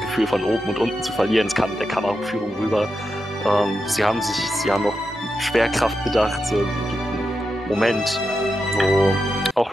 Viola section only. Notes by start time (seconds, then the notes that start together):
Already playing: C4 F#4
1.18 A3 F#4
2.50 B3 G4
3.84 D4 E4
5.18 D4
6.47 B3 D4
7.75 E3 G4
7.97 G3
8.19 B3
8.41 G3
8.62 E3
8.84 G3
9.04 B3
9.26 G3